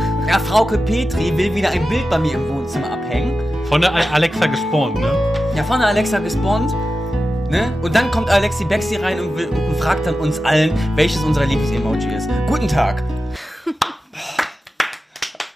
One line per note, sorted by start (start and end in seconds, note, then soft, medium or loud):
0.00 0.70 A1 medium
0.00 1.15 A2 medium
0.00 0.34 E3 medium
0.00 0.74 B3 medium
0.00 1.22 C#4 soft
0.00 0.71 A4 medium
0.35 1.94 E3 medium
0.74 1.11 B1 medium
0.74 1.53 B3 soft
1.13 1.70 E1 medium
1.13 2.72 E2 medium
1.13 1.75 G#4 medium
1.53 3.13 B3 medium
1.74 1.93 E1 medium
1.74 2.31 B4 medium
1.93 2.90 E1 medium
1.93 3.53 E3 medium
2.33 3.93 G#3 medium
2.33 2.71 G#4 medium
2.73 4.33 E2 medium
2.73 3.16 F#4 medium
3.13 4.34 B1 medium
3.13 4.74 B3 medium
3.13 3.90 G#4 medium
3.53 5.13 E3 medium
3.94 4.42 G#3 medium
4.33 4.89 A1 medium
4.33 5.91 A2 medium
4.33 4.95 A4 medium
4.74 6.31 C#4 medium
4.94 5.12 A1 medium
4.94 5.54 C#5 medium
5.14 6.29 A1 medium
5.14 6.72 E3 medium
5.52 7.12 B3 medium
5.52 5.91 A4 medium
5.92 7.52 A2 medium
5.92 6.31 G#4 medium
6.32 7.09 A1 medium
6.32 7.60 C#4 medium
6.36 7.10 A4 medium
6.73 8.31 E3 medium
7.13 7.49 B1 medium
7.13 7.92 B3 medium
7.53 8.08 E1 medium
7.53 9.09 E2 medium
7.53 7.67 E4 medium
7.92 9.51 B3 medium
7.92 8.76 B4 loud
8.12 8.30 E1 medium
8.31 9.27 E1 medium
8.31 9.91 E3 medium
8.71 10.30 G#3 medium
8.77 9.50 G#4 medium
9.11 10.71 E2 medium
9.51 10.67 B1 medium
9.51 11.10 B3 medium
9.51 10.29 G#4 medium
9.91 10.79 E3 medium
10.31 10.79 G#3 soft
10.70 11.27 A1 medium
10.70 12.38 A2 medium
10.76 11.15 E4 medium
11.10 12.29 B3 medium
11.16 11.54 B4 medium
11.31 11.49 A1 medium
11.50 12.27 A1 medium
11.50 12.28 A3 medium
11.55 11.90 G#4 medium
11.89 12.38 C#4 medium
11.89 13.36 F#4 medium
12.29 12.68 B1 medium
12.29 13.36 B3 medium
12.69 13.36 B1 medium
12.69 13.36 F#4 medium
13.09 13.36 D#4 medium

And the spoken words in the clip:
Ja, Frauke Petri will wieder ein Bild bei mir im Wohnzimmer abhängen. Von der Alexa gespawnt, ne? Ja, von der Alexa gespawnt. Ne? Und dann kommt Alexi Bexi rein und, will, und fragt dann uns allen, welches unser Lieblings-Emoji ist. Guten Tag.